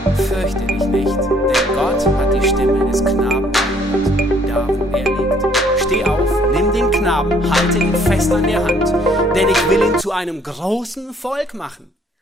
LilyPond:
<<
  \new Staff \with { instrumentName = "Analog synth lead" } { \time 4/4 \key g \phrygian \tempo 4 = 120 r2 c''2 | g'2. r4 | r2 c''2 | aes'2. r4 |
r2 bes'2 | }
  \new Staff \with { instrumentName = "Synth arpeggio sound" } { \time 4/4 \key g \phrygian d''16 g'16 g'16 d''16 g'16 g'16 d''16 g'16 g'16 d''16 g'16 g'16 d''16 g'16 g'16 d''16 | g'16 g'16 d''16 g'16 g'16 d''16 g'16 g'16 d''16 g'16 g'16 d''16 g'16 g'16 d''16 g'16 | g'16 d''16 g'16 g'16 d''16 g'16 g'16 d''16 g'16 g'16 d''16 g'16 g'16 d''16 g'16 g'16 | c''16 f'16 f'16 c''16 f'16 f'16 c''16 f'16 f'16 c''16 f'16 f'16 c''16 f'16 f'16 c''16 |
f'16 f'16 c''16 f'16 f'16 c''16 f'16 f'16 c''16 f'16 f'16 c''16 f'16 f'16 c''16 f'16 | }
  \new Staff \with { instrumentName = "Analog synth pad" } { \time 4/4 \key g \phrygian <g bes d'>1~ | <g bes d'>1~ | <g bes d'>1 | <f aes ees'>1~ |
<f aes ees'>1 | }
  \new Staff \with { instrumentName = "Analog synth bass" } { \clef bass \time 4/4 \key g \phrygian g,,1 | g,,1 | g,,1 | g,,1 |
g,,1 | }
  \new DrumStaff \with { instrumentName = "Drums" } \drummode { \time 4/4 r4 r16 cl8. r4 <hc cl>4 | r8. cl16 r4 r8 cl8 hc4 | r16 cl8. r4 cl4 hc8. cl16 | cl4 r8. cl16 r4 hc8 cl8 |
r4 r16 cl8. r4 <hc cl>4 | }
>>